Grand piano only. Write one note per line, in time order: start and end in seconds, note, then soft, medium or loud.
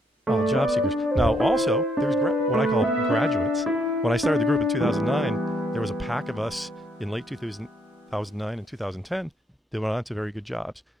0.27 0.51 A3 medium
0.55 0.80 B3 medium
0.84 1.32 D4 medium
1.40 1.89 E4 medium
1.97 2.45 D4 medium
2.54 2.78 A3 medium
2.82 3.06 B3 medium
3.10 3.59 D4 medium
3.66 4.15 E4 medium
4.23 4.72 D4 medium
4.80 8.16 E3 medium
4.84 8.20 G3 medium
4.89 8.25 B3 medium
4.89 8.28 E4 medium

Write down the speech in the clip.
all job seekers. Now, also there's gra- what I call graduates. When I started the group in 2009, there was a pack of us in late 2009 and 2010 that went on to very good jobs